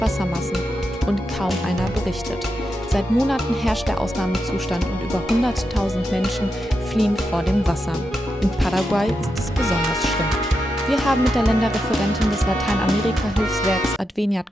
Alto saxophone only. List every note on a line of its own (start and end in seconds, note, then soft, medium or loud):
0.08 0.37 C#5 medium
0.36 1.30 A#4 medium
1.78 1.98 B4 medium
1.98 2.09 B4 medium
2.09 2.75 A#4 medium
2.74 2.92 G#4 medium
2.93 3.02 G#4 medium
3.11 3.22 B4 medium
3.20 3.69 A#4 medium
3.68 3.88 D5 medium
3.87 4.17 C#5 medium
4.15 5.10 A#4 medium
5.57 6.53 B4 loud
6.51 6.71 A#4 loud
6.70 7.07 G#4 medium
7.07 7.18 G#4 medium
7.17 7.55 A#4 medium
7.53 7.64 B4 medium
7.63 8.03 G#4 medium
8.01 8.11 A#4 medium
8.12 8.52 G#4 medium
8.50 8.62 F#4 medium
8.60 9.37 F4 medium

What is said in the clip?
Wassermassen und kaum einer berichtet. Seit Monaten herrscht der Ausnahmezustand und über 100.000 Menschen fliehen vor dem Wasser. In Paraguay ist es besonders schlimm. Wir haben mit der Länderreferentin des Lateinamerika-Hilfswerks Adveniat